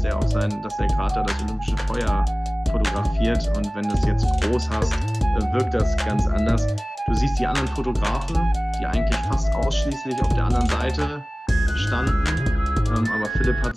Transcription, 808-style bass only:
0.00 0.20 C#2 loud
0.22 0.49 G#2 loud
0.80 0.89 F#1 loud
0.90 1.30 F#1 loud
1.29 1.50 C#2 loud
1.49 1.67 F#1 loud
1.68 2.06 F#1 loud
2.07 2.64 A1 loud
2.66 2.98 A1 loud
2.96 3.05 A2 loud
3.05 3.34 A1 loud
3.35 3.63 A1 loud
3.94 4.03 D2 loud
4.03 4.22 A2 loud
4.23 4.79 D2 loud
4.82 5.03 D2 loud
5.01 5.20 A2 loud
5.21 5.52 C#2 loud
5.51 5.67 G#2 loud
5.65 5.79 C#2 loud
5.80 6.11 C#2 loud
6.10 6.19 C#3 medium
6.19 6.48 C#2 loud
6.49 6.77 G#2 loud
7.08 7.16 F#1 loud
7.17 7.58 F#1 loud
7.56 7.77 C#2 loud
7.76 7.94 F#1 loud
7.95 8.33 F#1 loud
8.35 8.91 A1 loud
8.93 9.25 A1 loud
9.23 9.32 A2 loud
9.33 9.61 A1 loud
9.63 9.90 A1 loud
10.22 10.30 D2 loud
10.31 10.50 A2 loud
10.50 11.07 D2 loud
11.48 11.80 C#2 loud
11.78 11.94 G#2 loud
11.93 12.06 C#2 loud
12.07 12.39 C#2 loud
12.37 12.46 C#3 loud
12.46 12.75 C#2 loud
12.76 13.04 G#2 loud
13.35 13.44 F#1 loud
13.44 13.72 F#1 loud

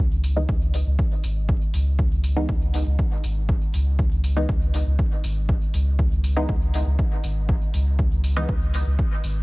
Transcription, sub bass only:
0.11 0.46 C#2 medium
0.49 0.83 C#2 medium
0.86 0.97 C#2 medium
1.24 1.58 G#1 medium
1.74 2.08 C#2 medium
2.11 2.46 C#2 medium
2.49 2.83 C#2 loud
2.86 2.97 C#2 loud
3.24 3.58 G#1 loud
3.74 4.08 C#2 medium
4.12 4.46 C#2 medium
4.49 4.83 C#2 medium
4.87 4.97 C#2 medium
5.24 5.58 G#1 loud
5.74 6.08 C#2 medium
6.11 6.46 C#2 medium
6.49 6.83 C#2 medium
6.86 6.97 C#2 loud
7.24 7.58 G#1 loud
7.74 8.08 C#2 medium
8.11 8.46 C#2 medium
8.49 8.83 C#2 medium
8.86 8.97 C#2 loud
9.24 9.43 G#1 loud

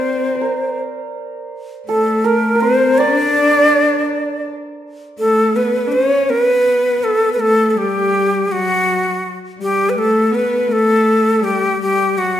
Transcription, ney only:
0.00 0.79 C5 medium
1.88 2.27 A4 medium
2.25 2.62 A#4 medium
2.61 3.00 C5 medium
2.98 4.45 D5 loud
5.19 5.57 A4 medium
5.56 5.94 B4 medium
5.92 6.31 C#5 medium
6.30 6.42 A#4 medium
6.42 7.05 B4 medium
7.04 7.32 A4 medium
7.33 7.41 B4 medium
7.40 7.70 A4 loud
7.70 7.79 A4 medium
7.78 8.53 G4 loud
8.52 9.34 F#4 medium
9.62 9.91 G4 loud
9.89 10.00 B4 medium
9.98 10.36 A4 medium
10.34 10.74 B4 medium
10.72 11.46 A4 loud
11.44 11.80 G4 loud
11.82 12.19 G4 loud
12.18 12.40 F#4 medium

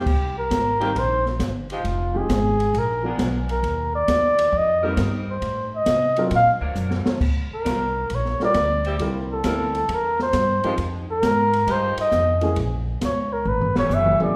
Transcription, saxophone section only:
0.81 0.91 D#3 loud
0.81 0.91 A#3 medium
0.81 0.91 C4 medium
0.81 0.91 G4 loud
1.72 1.81 F3 medium
1.72 1.81 G#3 medium
1.72 1.81 D#4 medium
1.72 1.81 G4 medium
3.05 3.61 G#3 medium
3.05 3.61 B3 medium
3.05 3.62 D4 medium
3.05 3.61 A#4 loud
4.83 5.39 G3 medium
4.83 5.39 C4 medium
4.83 5.40 D#4 medium
4.83 5.39 A#4 loud
6.60 7.17 F#3 loud
6.60 7.18 C4 medium
6.60 7.18 D4 loud
6.60 7.18 A#4 loud
7.64 7.86 G3 medium
7.64 7.85 D4 medium
7.64 7.86 F4 medium
7.64 7.86 A#4 medium
8.86 8.96 G3 medium
8.86 8.96 C4 medium
8.86 8.96 E4 medium
8.86 8.96 G4 loud
9.45 9.65 G3 medium
9.45 9.65 C4 medium
9.45 9.66 E4 medium
9.45 9.65 A#4 loud
10.64 10.74 F3 medium
10.64 10.74 G#3 medium
10.64 10.74 D#4 medium
10.64 10.74 G4 loud
11.68 12.37 F3 loud
11.68 12.37 G#3 medium
11.68 12.37 D#4 medium
11.68 12.37 G4 loud
13.77 14.33 G3 loud
13.77 14.33 B3 medium
13.77 14.33 C#4 medium
13.77 14.33 A4 medium

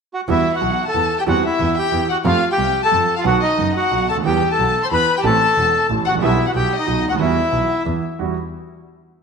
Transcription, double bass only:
0.28 0.42 E2 medium
0.61 0.75 B1 medium
0.94 1.08 E2 medium
1.27 1.41 E2 medium
1.59 1.73 E2 medium
1.93 2.06 E2 medium
2.25 2.39 F2 medium
2.58 2.72 C2 medium
2.92 3.05 F2 medium
3.25 3.39 B1 medium
3.58 3.72 F#1 medium
3.92 4.06 B1 soft
4.09 4.25 D2 soft
4.25 4.39 E2 medium
4.58 4.72 B1 medium
4.92 5.06 E2 medium
5.24 5.38 A1 medium
5.58 5.72 E1 medium
5.90 6.04 A1 medium
6.06 6.22 A1 medium
6.22 6.36 B1 medium
6.55 6.69 B1 medium
6.87 7.01 B1 medium
7.03 7.19 D2 soft
7.20 7.34 E2 medium
7.52 7.66 B1 medium
7.86 8.00 E2 soft
8.19 8.33 E2 soft

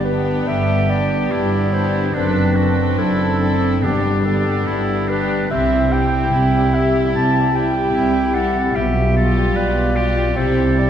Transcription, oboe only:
0.47 1.33 G4 medium
1.31 2.15 E4 medium
2.14 2.57 D4 soft
2.56 2.98 F#4 medium
2.98 3.84 E4 medium
3.82 4.68 D4 medium
4.67 5.10 E4 medium
5.08 5.50 D4 medium
5.50 6.31 C4 medium
6.33 7.65 E4 medium
7.94 8.36 E4 medium
8.35 8.77 A4 medium
8.75 9.15 G4 medium
9.16 9.58 A4 medium
9.56 9.98 B4 medium
9.96 10.36 G4 medium
10.36 10.89 A4 medium

